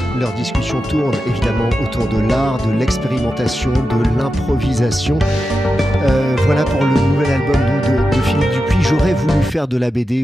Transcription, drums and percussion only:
0, 0, Header, 1, 2, 480
1, 0, Start_track
1, 0, Key_signature, -2, "minor"
1, 0, Tempo, 582524
1, 452, Time_signature, 4, 2, 24, 8
1, 7830, End_track
2, 0, Start_track
2, 0, Title_t, "Drums"
2, 213, Note_on_c, 9, 42, 76
2, 295, Note_off_c, 9, 42, 0
2, 453, Note_on_c, 9, 36, 108
2, 453, Note_on_c, 9, 42, 88
2, 535, Note_off_c, 9, 42, 0
2, 536, Note_off_c, 9, 36, 0
2, 693, Note_on_c, 9, 42, 80
2, 776, Note_off_c, 9, 42, 0
2, 933, Note_on_c, 9, 38, 111
2, 933, Note_on_c, 9, 42, 62
2, 1015, Note_off_c, 9, 38, 0
2, 1015, Note_off_c, 9, 42, 0
2, 1172, Note_on_c, 9, 36, 89
2, 1172, Note_on_c, 9, 42, 75
2, 1254, Note_off_c, 9, 42, 0
2, 1255, Note_off_c, 9, 36, 0
2, 1413, Note_on_c, 9, 42, 68
2, 1415, Note_on_c, 9, 36, 90
2, 1496, Note_off_c, 9, 42, 0
2, 1497, Note_off_c, 9, 36, 0
2, 1651, Note_on_c, 9, 42, 75
2, 1734, Note_off_c, 9, 42, 0
2, 1892, Note_on_c, 9, 38, 114
2, 1892, Note_on_c, 9, 42, 73
2, 1975, Note_off_c, 9, 38, 0
2, 1975, Note_off_c, 9, 42, 0
2, 2133, Note_on_c, 9, 42, 78
2, 2215, Note_off_c, 9, 42, 0
2, 2373, Note_on_c, 9, 36, 105
2, 2373, Note_on_c, 9, 42, 88
2, 2456, Note_off_c, 9, 36, 0
2, 2456, Note_off_c, 9, 42, 0
2, 2613, Note_on_c, 9, 42, 81
2, 2696, Note_off_c, 9, 42, 0
2, 2853, Note_on_c, 9, 38, 113
2, 2853, Note_on_c, 9, 42, 63
2, 2935, Note_off_c, 9, 42, 0
2, 2936, Note_off_c, 9, 38, 0
2, 3092, Note_on_c, 9, 36, 88
2, 3092, Note_on_c, 9, 42, 80
2, 3174, Note_off_c, 9, 42, 0
2, 3175, Note_off_c, 9, 36, 0
2, 3332, Note_on_c, 9, 47, 72
2, 3333, Note_on_c, 9, 42, 72
2, 3335, Note_on_c, 9, 36, 90
2, 3415, Note_off_c, 9, 42, 0
2, 3415, Note_off_c, 9, 47, 0
2, 3417, Note_off_c, 9, 36, 0
2, 3571, Note_on_c, 9, 42, 74
2, 3654, Note_off_c, 9, 42, 0
2, 3812, Note_on_c, 9, 48, 57
2, 3894, Note_off_c, 9, 48, 0
2, 3932, Note_on_c, 9, 47, 62
2, 4014, Note_off_c, 9, 47, 0
2, 4052, Note_on_c, 9, 45, 86
2, 4134, Note_off_c, 9, 45, 0
2, 4172, Note_on_c, 9, 43, 94
2, 4255, Note_off_c, 9, 43, 0
2, 4292, Note_on_c, 9, 49, 105
2, 4293, Note_on_c, 9, 36, 109
2, 4375, Note_off_c, 9, 36, 0
2, 4375, Note_off_c, 9, 49, 0
2, 4533, Note_on_c, 9, 42, 87
2, 4615, Note_off_c, 9, 42, 0
2, 4773, Note_on_c, 9, 38, 120
2, 4773, Note_on_c, 9, 42, 68
2, 4855, Note_off_c, 9, 38, 0
2, 4855, Note_off_c, 9, 42, 0
2, 4893, Note_on_c, 9, 45, 94
2, 4975, Note_off_c, 9, 45, 0
2, 5012, Note_on_c, 9, 36, 96
2, 5012, Note_on_c, 9, 42, 81
2, 5094, Note_off_c, 9, 42, 0
2, 5095, Note_off_c, 9, 36, 0
2, 5253, Note_on_c, 9, 42, 72
2, 5335, Note_off_c, 9, 42, 0
2, 5491, Note_on_c, 9, 42, 77
2, 5491, Note_on_c, 9, 56, 71
2, 5573, Note_off_c, 9, 42, 0
2, 5574, Note_off_c, 9, 56, 0
2, 5732, Note_on_c, 9, 38, 120
2, 5732, Note_on_c, 9, 42, 76
2, 5814, Note_off_c, 9, 42, 0
2, 5815, Note_off_c, 9, 38, 0
2, 5972, Note_on_c, 9, 42, 80
2, 6055, Note_off_c, 9, 42, 0
2, 6212, Note_on_c, 9, 42, 94
2, 6213, Note_on_c, 9, 36, 109
2, 6295, Note_off_c, 9, 36, 0
2, 6295, Note_off_c, 9, 42, 0
2, 6453, Note_on_c, 9, 42, 85
2, 6536, Note_off_c, 9, 42, 0
2, 6693, Note_on_c, 9, 38, 120
2, 6693, Note_on_c, 9, 42, 64
2, 6775, Note_off_c, 9, 38, 0
2, 6775, Note_off_c, 9, 42, 0
2, 6813, Note_on_c, 9, 45, 95
2, 6895, Note_off_c, 9, 45, 0
2, 6932, Note_on_c, 9, 42, 80
2, 7014, Note_off_c, 9, 42, 0
2, 7174, Note_on_c, 9, 42, 73
2, 7175, Note_on_c, 9, 36, 93
2, 7256, Note_off_c, 9, 42, 0
2, 7257, Note_off_c, 9, 36, 0
2, 7411, Note_on_c, 9, 36, 93
2, 7412, Note_on_c, 9, 42, 78
2, 7494, Note_off_c, 9, 36, 0
2, 7494, Note_off_c, 9, 42, 0
2, 7652, Note_on_c, 9, 38, 119
2, 7652, Note_on_c, 9, 42, 75
2, 7735, Note_off_c, 9, 38, 0
2, 7735, Note_off_c, 9, 42, 0
2, 7830, End_track
0, 0, End_of_file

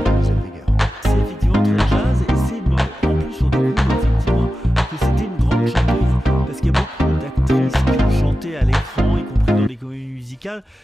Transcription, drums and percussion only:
0, 0, Header, 1, 2, 480
1, 0, Start_track
1, 0, Key_signature, -3, "minor"
1, 0, Tempo, 495868
1, 297, Time_signature, 4, 2, 24, 8
1, 9365, End_track
2, 0, Start_track
2, 0, Title_t, "Drums"
2, 777, Note_on_c, 9, 39, 114
2, 873, Note_off_c, 9, 39, 0
2, 1736, Note_on_c, 9, 39, 106
2, 1833, Note_off_c, 9, 39, 0
2, 2696, Note_on_c, 9, 39, 115
2, 2793, Note_off_c, 9, 39, 0
2, 3657, Note_on_c, 9, 39, 112
2, 3754, Note_off_c, 9, 39, 0
2, 4619, Note_on_c, 9, 39, 108
2, 4716, Note_off_c, 9, 39, 0
2, 5577, Note_on_c, 9, 39, 114
2, 5673, Note_off_c, 9, 39, 0
2, 6538, Note_on_c, 9, 39, 110
2, 6635, Note_off_c, 9, 39, 0
2, 7498, Note_on_c, 9, 39, 112
2, 7594, Note_off_c, 9, 39, 0
2, 8458, Note_on_c, 9, 39, 115
2, 8555, Note_off_c, 9, 39, 0
2, 9365, End_track
0, 0, End_of_file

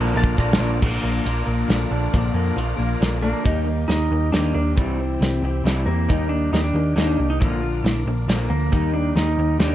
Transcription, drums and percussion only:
0, 0, Header, 1, 2, 480
1, 0, Start_track
1, 0, Tempo, 439239
1, 884, Time_signature, 3, 2, 24, 8
1, 10646, End_track
2, 0, Start_track
2, 0, Title_t, "Drums"
2, 259, Note_on_c, 9, 36, 90
2, 368, Note_off_c, 9, 36, 0
2, 418, Note_on_c, 9, 36, 85
2, 528, Note_off_c, 9, 36, 0
2, 582, Note_on_c, 9, 38, 111
2, 692, Note_off_c, 9, 38, 0
2, 901, Note_on_c, 9, 36, 120
2, 902, Note_on_c, 9, 49, 122
2, 1010, Note_off_c, 9, 36, 0
2, 1011, Note_off_c, 9, 49, 0
2, 1379, Note_on_c, 9, 42, 68
2, 1488, Note_off_c, 9, 42, 0
2, 1855, Note_on_c, 9, 42, 61
2, 1860, Note_on_c, 9, 38, 81
2, 1964, Note_off_c, 9, 42, 0
2, 1969, Note_off_c, 9, 38, 0
2, 2334, Note_on_c, 9, 42, 67
2, 2338, Note_on_c, 9, 36, 118
2, 2444, Note_off_c, 9, 42, 0
2, 2447, Note_off_c, 9, 36, 0
2, 2821, Note_on_c, 9, 42, 60
2, 2930, Note_off_c, 9, 42, 0
2, 3301, Note_on_c, 9, 42, 67
2, 3306, Note_on_c, 9, 38, 83
2, 3410, Note_off_c, 9, 42, 0
2, 3416, Note_off_c, 9, 38, 0
2, 3775, Note_on_c, 9, 42, 73
2, 3776, Note_on_c, 9, 36, 105
2, 3884, Note_off_c, 9, 42, 0
2, 3886, Note_off_c, 9, 36, 0
2, 4256, Note_on_c, 9, 42, 62
2, 4261, Note_on_c, 9, 38, 72
2, 4365, Note_off_c, 9, 42, 0
2, 4371, Note_off_c, 9, 38, 0
2, 4737, Note_on_c, 9, 42, 64
2, 4742, Note_on_c, 9, 38, 85
2, 4846, Note_off_c, 9, 42, 0
2, 4851, Note_off_c, 9, 38, 0
2, 5215, Note_on_c, 9, 42, 65
2, 5219, Note_on_c, 9, 36, 107
2, 5324, Note_off_c, 9, 42, 0
2, 5328, Note_off_c, 9, 36, 0
2, 5706, Note_on_c, 9, 42, 60
2, 5712, Note_on_c, 9, 38, 78
2, 5816, Note_off_c, 9, 42, 0
2, 5821, Note_off_c, 9, 38, 0
2, 6190, Note_on_c, 9, 42, 62
2, 6196, Note_on_c, 9, 38, 85
2, 6300, Note_off_c, 9, 42, 0
2, 6305, Note_off_c, 9, 38, 0
2, 6666, Note_on_c, 9, 36, 109
2, 6666, Note_on_c, 9, 42, 73
2, 6775, Note_off_c, 9, 36, 0
2, 6775, Note_off_c, 9, 42, 0
2, 7148, Note_on_c, 9, 42, 66
2, 7154, Note_on_c, 9, 38, 76
2, 7258, Note_off_c, 9, 42, 0
2, 7263, Note_off_c, 9, 38, 0
2, 7625, Note_on_c, 9, 42, 68
2, 7631, Note_on_c, 9, 38, 78
2, 7735, Note_off_c, 9, 42, 0
2, 7740, Note_off_c, 9, 38, 0
2, 8108, Note_on_c, 9, 36, 119
2, 8111, Note_on_c, 9, 42, 69
2, 8217, Note_off_c, 9, 36, 0
2, 8220, Note_off_c, 9, 42, 0
2, 8587, Note_on_c, 9, 42, 68
2, 8592, Note_on_c, 9, 38, 73
2, 8696, Note_off_c, 9, 42, 0
2, 8701, Note_off_c, 9, 38, 0
2, 9062, Note_on_c, 9, 42, 66
2, 9068, Note_on_c, 9, 38, 79
2, 9172, Note_off_c, 9, 42, 0
2, 9177, Note_off_c, 9, 38, 0
2, 9535, Note_on_c, 9, 42, 64
2, 9539, Note_on_c, 9, 36, 106
2, 9644, Note_off_c, 9, 42, 0
2, 9648, Note_off_c, 9, 36, 0
2, 10017, Note_on_c, 9, 42, 60
2, 10023, Note_on_c, 9, 38, 76
2, 10127, Note_off_c, 9, 42, 0
2, 10132, Note_off_c, 9, 38, 0
2, 10487, Note_on_c, 9, 42, 63
2, 10493, Note_on_c, 9, 38, 88
2, 10597, Note_off_c, 9, 42, 0
2, 10602, Note_off_c, 9, 38, 0
2, 10646, End_track
0, 0, End_of_file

